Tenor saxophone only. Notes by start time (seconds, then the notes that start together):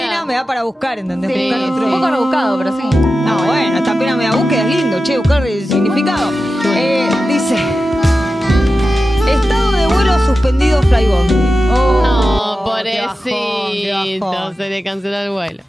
1.08 C4
2.93 E4
4.33 E4
5.71 D4
6.64 E4
8.50 G4
9.21 A4
9.44 G4
9.90 A4
10.60 F#4
10.84 G4
11.30 F#4
12.00 E4
12.17 A4
12.24 G4